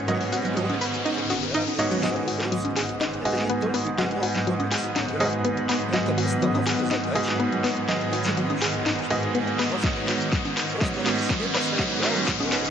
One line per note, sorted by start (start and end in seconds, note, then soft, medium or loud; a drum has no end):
0.00 1.99 G#2 medium
0.00 1.99 D#3 medium
0.00 1.99 B3 medium
0.00 1.99 C#4 medium
0.00 riser medium
0.08 1.27 G#2 medium
0.08 0.16 F#3 medium
0.08 1.27 B3 medium
0.08 1.27 F#4 medium
0.08 1.27 C#5 medium
0.08 1.27 D#5 medium
0.08 closed hi-hat medium
0.08 shaker soft
0.21 open hi-hat medium
0.32 0.41 F#4 medium
0.32 open hi-hat loud
0.32 shaker medium
0.45 closed hi-hat soft
0.45 low conga medium
0.45 shaker soft
0.57 0.65 F#3 medium
0.57 closed hi-hat medium
0.57 shaker soft
0.69 closed hi-hat soft
0.69 high conga loud
0.69 high woodblock medium
0.81 0.90 B4 medium
0.81 open hi-hat loud
0.81 shaker medium
0.94 closed hi-hat soft
0.94 shaker soft
1.06 1.14 D#4 medium
1.06 closed hi-hat medium
1.06 high conga medium
1.06 shaker soft
1.18 closed hi-hat soft
1.30 1.35 F#4 medium
1.30 open hi-hat loud
1.30 high conga medium
1.30 high woodblock medium
1.30 shaker medium
1.43 closed hi-hat soft
1.43 shaker soft
1.54 1.59 D#4 loud
1.54 closed hi-hat medium
1.54 shaker soft
1.67 closed hi-hat soft
1.67 high conga medium
1.79 2.00 G#2 medium
1.79 2.00 B3 medium
1.79 1.84 D#4 medium
1.79 2.00 F#4 medium
1.79 2.00 C#5 medium
1.79 2.00 D#5 medium
1.79 open hi-hat medium
1.79 high woodblock medium
1.79 shaker medium
1.91 1.99 F#3 medium
1.91 closed hi-hat soft
1.91 shaker soft
2.03 3.22 G#2 medium
2.03 12.69 G#2 medium
2.03 12.69 D#3 medium
2.03 2.12 F#3 medium
2.03 9.80 F#3 medium
2.03 3.22 B3 medium
2.03 9.80 B3 medium
2.03 3.22 F#4 medium
2.03 3.22 G#4 medium
2.03 3.22 D#5 medium
2.03 snare soft
2.03 closed hi-hat medium
2.03 riser medium
2.16 closed hi-hat soft
2.28 2.36 F#4 medium
2.28 open hi-hat loud
2.40 snare soft
2.40 closed hi-hat soft
2.52 2.60 F#3 medium
2.52 closed hi-hat medium
2.65 closed hi-hat soft
2.65 high conga medium
2.65 high woodblock medium
2.76 2.85 G#4 medium
2.76 snare medium
2.76 open hi-hat loud
2.89 closed hi-hat soft
3.01 3.09 D#4 medium
3.01 snare medium
3.01 closed hi-hat medium
3.01 high conga medium
3.13 closed hi-hat soft
3.25 3.96 G#2 medium
3.25 3.96 B3 medium
3.25 3.96 F#4 medium
3.25 3.96 G#4 medium
3.25 3.34 G#4 medium
3.25 3.96 D#5 loud
3.25 open hi-hat loud
3.25 high woodblock medium
3.38 snare soft
3.38 closed hi-hat soft
3.50 3.58 B3 loud
3.50 closed hi-hat medium
3.62 closed hi-hat soft
3.62 low conga medium
3.74 3.79 B3 loud
3.74 open hi-hat loud
3.87 closed hi-hat soft
3.98 5.18 G#2 medium
3.98 4.07 F#3 medium
3.98 5.18 B3 medium
3.98 5.17 F#4 medium
3.98 5.18 G#4 medium
3.98 5.18 D#5 medium
3.98 snare medium
3.98 closed hi-hat medium
4.11 closed hi-hat soft
4.23 4.31 F#4 medium
4.23 open hi-hat loud
4.35 snare soft
4.35 closed hi-hat soft
4.35 low conga medium
4.47 4.56 F#3 medium
4.47 closed hi-hat medium
4.60 closed hi-hat soft
4.60 high conga medium
4.60 high woodblock medium
4.71 4.80 G#4 medium
4.71 snare medium
4.71 open hi-hat loud
4.84 closed hi-hat soft
4.96 5.04 D#4 medium
4.96 snare medium
4.96 closed hi-hat medium
4.96 high conga medium
5.08 closed hi-hat soft
5.20 5.91 G#2 medium
5.20 5.91 B3 medium
5.20 5.91 F#4 medium
5.20 5.91 G#4 medium
5.20 5.29 G#4 medium
5.20 5.91 D#5 loud
5.20 open hi-hat loud
5.20 high woodblock medium
5.33 closed hi-hat soft
5.45 5.53 B3 loud
5.45 closed hi-hat medium
5.57 closed hi-hat soft
5.69 5.74 B3 loud
5.69 snare medium
5.69 open hi-hat loud
5.69 high woodblock medium
5.82 closed hi-hat soft
5.93 7.13 G#2 medium
5.93 6.02 F#3 medium
5.93 7.13 B3 medium
5.93 7.13 F#4 medium
5.93 7.13 G#4 medium
5.93 7.13 D#5 medium
5.93 snare medium
5.93 closed hi-hat medium
6.06 closed hi-hat soft
6.18 6.26 F#4 medium
6.18 open hi-hat loud
6.30 closed hi-hat soft
6.42 6.51 F#3 medium
6.42 closed hi-hat medium
6.55 closed hi-hat soft
6.55 high conga medium
6.55 high woodblock medium
6.67 6.75 G#4 medium
6.67 snare medium
6.67 open hi-hat loud
6.79 closed hi-hat soft
6.91 6.99 D#4 medium
6.91 snare medium
6.91 closed hi-hat medium
6.91 high conga medium
7.04 closed hi-hat soft
7.15 7.86 G#2 medium
7.15 7.86 B3 medium
7.15 7.86 F#4 medium
7.15 7.24 G#4 medium
7.15 7.86 G#4 medium
7.15 7.86 D#5 loud
7.15 open hi-hat loud
7.15 high woodblock medium
7.28 snare medium
7.28 closed hi-hat soft
7.40 7.48 B3 loud
7.40 closed hi-hat medium
7.52 closed hi-hat soft
7.52 low conga medium
7.64 7.69 B3 loud
7.64 snare medium
7.64 open hi-hat loud
7.77 closed hi-hat soft
7.88 9.08 G#2 medium
7.88 7.97 F#3 medium
7.88 9.08 B3 medium
7.88 9.08 F#4 medium
7.88 9.08 G#4 medium
7.88 9.08 D#5 medium
7.88 snare medium
7.88 closed hi-hat medium
8.01 closed hi-hat soft
8.13 8.21 F#4 medium
8.13 open hi-hat loud
8.25 snare medium
8.25 closed hi-hat soft
8.25 low conga medium
8.37 8.46 F#3 medium
8.37 closed hi-hat medium
8.50 closed hi-hat soft
8.50 high conga medium
8.50 high woodblock medium
8.62 8.70 G#4 medium
8.62 snare medium
8.62 open hi-hat loud
8.74 closed hi-hat soft
8.86 8.94 D#4 medium
8.86 snare medium
8.86 closed hi-hat medium
8.86 high conga medium
8.99 closed hi-hat soft
9.10 9.81 G#2 medium
9.10 9.81 B3 medium
9.10 9.81 F#4 medium
9.10 9.19 G#4 medium
9.10 9.81 G#4 medium
9.10 9.81 D#5 loud
9.10 open hi-hat loud
9.10 high woodblock medium
9.23 closed hi-hat soft
9.35 9.43 B3 loud
9.35 closed hi-hat medium
9.47 closed hi-hat soft
9.59 9.64 B3 loud
9.59 snare medium
9.59 open hi-hat loud
9.59 high woodblock medium
9.72 closed hi-hat soft
9.84 10.79 G#2 medium
9.84 9.92 F#3 medium
9.84 10.79 B3 medium
9.84 12.69 B3 medium
9.84 12.69 C#4 medium
9.84 10.79 F#4 medium
9.84 10.79 C#5 medium
9.84 10.79 D#5 medium
9.84 kick loud
9.84 snare medium
9.84 closed hi-hat medium
9.84 shaker medium
9.96 closed hi-hat soft
9.96 shaker soft
10.08 10.16 F#4 medium
10.08 snare medium
10.08 open hi-hat loud
10.21 closed hi-hat soft
10.21 shaker medium
10.32 10.41 F#3 medium
10.32 kick loud
10.32 snare medium
10.32 closed hi-hat medium
10.32 shaker medium
10.45 closed hi-hat soft
10.45 high conga medium
10.45 high woodblock medium
10.45 shaker soft
10.57 10.65 B4 medium
10.57 snare medium
10.57 open hi-hat loud
10.69 closed hi-hat soft
10.69 shaker medium
10.81 11.77 G#2 medium
10.81 10.90 F#3 medium
10.81 11.77 B3 medium
10.81 11.77 F#4 medium
10.81 11.77 C#5 medium
10.81 11.77 D#5 medium
10.81 kick loud
10.81 snare medium
10.81 closed hi-hat medium
10.81 high conga medium
10.81 shaker medium
10.94 closed hi-hat soft
10.94 shaker soft
11.06 11.14 F#4 medium
11.06 snare medium
11.06 open hi-hat loud
11.06 high woodblock medium
11.18 closed hi-hat soft
11.18 shaker medium
11.30 11.38 F#3 medium
11.30 kick loud
11.30 snare medium
11.30 closed hi-hat medium
11.30 shaker medium
11.43 closed hi-hat soft
11.43 low conga medium
11.43 shaker soft
11.54 11.63 B4 medium
11.54 snare medium
11.54 open hi-hat loud
11.67 closed hi-hat soft
11.67 shaker medium
11.79 12.69 G#2 medium
11.79 11.87 F#3 medium
11.79 12.69 B3 medium
11.79 12.69 F#4 medium
11.79 12.69 C#5 medium
11.79 12.69 D#5 medium
11.79 kick loud
11.79 snare medium
11.79 closed hi-hat medium
11.79 shaker medium
11.91 closed hi-hat soft
11.91 shaker soft
12.03 12.12 F#4 medium
12.03 snare medium
12.03 open hi-hat loud
12.16 closed hi-hat soft
12.16 low conga medium
12.16 shaker medium
12.28 12.36 F#3 medium
12.28 kick loud
12.28 snare medium
12.28 closed hi-hat medium
12.28 shaker medium
12.40 closed hi-hat soft
12.40 high conga medium
12.40 high woodblock medium
12.40 shaker soft
12.52 12.60 B4 medium
12.52 snare medium
12.52 open hi-hat loud
12.65 closed hi-hat soft
12.65 shaker medium